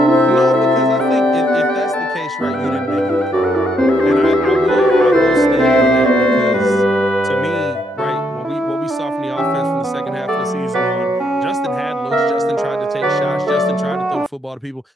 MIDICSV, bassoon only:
0, 0, Header, 1, 2, 480
1, 0, Start_track
1, 0, Key_signature, 1, "major"
1, 0, Tempo, 463679
1, 1035, Time_signature, 3, 2, 24, 8
1, 3445, Tempo, 455235
1, 6325, Tempo, 475059
1, 8264, Key_signature, 2, "major"
1, 9205, Tempo, 455581
1, 14844, End_track
2, 0, Start_track
2, 0, Title_t, "Bassoon"
2, 0, Program_c, 0, 70
2, 0, Note_on_c, 0, 48, 72
2, 1039, Note_on_c, 0, 50, 58
2, 1055, Note_off_c, 0, 48, 0
2, 2248, Note_off_c, 0, 50, 0
2, 2493, Note_on_c, 0, 43, 59
2, 2915, Note_off_c, 0, 43, 0
2, 2975, Note_on_c, 0, 43, 57
2, 3392, Note_off_c, 0, 43, 0
2, 3446, Note_on_c, 0, 42, 69
2, 3870, Note_off_c, 0, 42, 0
2, 3924, Note_on_c, 0, 40, 60
2, 4348, Note_off_c, 0, 40, 0
2, 4402, Note_on_c, 0, 40, 65
2, 4822, Note_off_c, 0, 40, 0
2, 4877, Note_on_c, 0, 38, 80
2, 5298, Note_off_c, 0, 38, 0
2, 5347, Note_on_c, 0, 36, 74
2, 6321, Note_on_c, 0, 38, 68
2, 6336, Note_off_c, 0, 36, 0
2, 6796, Note_off_c, 0, 38, 0
2, 6802, Note_on_c, 0, 43, 58
2, 7996, Note_off_c, 0, 43, 0
2, 8264, Note_on_c, 0, 57, 51
2, 8704, Note_off_c, 0, 57, 0
2, 8737, Note_on_c, 0, 64, 66
2, 9206, Note_on_c, 0, 62, 57
2, 9222, Note_off_c, 0, 64, 0
2, 9697, Note_on_c, 0, 61, 50
2, 9713, Note_off_c, 0, 62, 0
2, 10176, Note_off_c, 0, 61, 0
2, 10183, Note_on_c, 0, 59, 61
2, 10413, Note_off_c, 0, 59, 0
2, 10420, Note_on_c, 0, 55, 58
2, 10662, Note_on_c, 0, 57, 62
2, 10678, Note_off_c, 0, 55, 0
2, 11135, Note_off_c, 0, 57, 0
2, 11141, Note_on_c, 0, 54, 56
2, 11609, Note_off_c, 0, 54, 0
2, 11617, Note_on_c, 0, 61, 64
2, 12106, Note_on_c, 0, 59, 58
2, 12122, Note_off_c, 0, 61, 0
2, 12568, Note_off_c, 0, 59, 0
2, 12575, Note_on_c, 0, 58, 66
2, 13047, Note_off_c, 0, 58, 0
2, 13060, Note_on_c, 0, 56, 74
2, 13539, Note_on_c, 0, 54, 65
2, 13554, Note_off_c, 0, 56, 0
2, 14001, Note_off_c, 0, 54, 0
2, 14007, Note_on_c, 0, 57, 65
2, 14490, Note_on_c, 0, 66, 74
2, 14506, Note_off_c, 0, 57, 0
2, 14726, Note_on_c, 0, 62, 78
2, 14742, Note_off_c, 0, 66, 0
2, 14844, Note_off_c, 0, 62, 0
2, 14844, End_track
0, 0, End_of_file